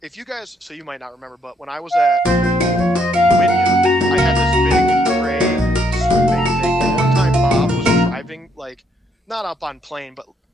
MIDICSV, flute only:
0, 0, Header, 1, 2, 480
1, 0, Start_track
1, 0, Key_signature, -5, "minor"
1, 0, Tempo, 350877
1, 1160, Time_signature, 4, 2, 24, 8
1, 13219, End_track
2, 0, Start_track
2, 0, Title_t, "Flute"
2, 0, Program_c, 0, 73
2, 2613, Note_on_c, 0, 77, 88
2, 3054, Note_off_c, 0, 77, 0
2, 3093, Note_on_c, 0, 72, 88
2, 3311, Note_off_c, 0, 72, 0
2, 3344, Note_on_c, 0, 72, 79
2, 3780, Note_off_c, 0, 72, 0
2, 3812, Note_on_c, 0, 73, 81
2, 4030, Note_off_c, 0, 73, 0
2, 4068, Note_on_c, 0, 75, 84
2, 4279, Note_off_c, 0, 75, 0
2, 4300, Note_on_c, 0, 77, 99
2, 4783, Note_on_c, 0, 78, 95
2, 4804, Note_off_c, 0, 77, 0
2, 5270, Note_on_c, 0, 82, 91
2, 5291, Note_off_c, 0, 78, 0
2, 5489, Note_off_c, 0, 82, 0
2, 5497, Note_on_c, 0, 82, 95
2, 6455, Note_on_c, 0, 78, 94
2, 6475, Note_off_c, 0, 82, 0
2, 6925, Note_off_c, 0, 78, 0
2, 6954, Note_on_c, 0, 73, 85
2, 7159, Note_off_c, 0, 73, 0
2, 7176, Note_on_c, 0, 73, 86
2, 7612, Note_off_c, 0, 73, 0
2, 7662, Note_on_c, 0, 75, 87
2, 8223, Note_on_c, 0, 77, 80
2, 8243, Note_off_c, 0, 75, 0
2, 8688, Note_off_c, 0, 77, 0
2, 8704, Note_on_c, 0, 82, 86
2, 8856, Note_on_c, 0, 81, 85
2, 8877, Note_off_c, 0, 82, 0
2, 10285, Note_off_c, 0, 81, 0
2, 10771, Note_on_c, 0, 82, 80
2, 10987, Note_off_c, 0, 82, 0
2, 13219, End_track
0, 0, End_of_file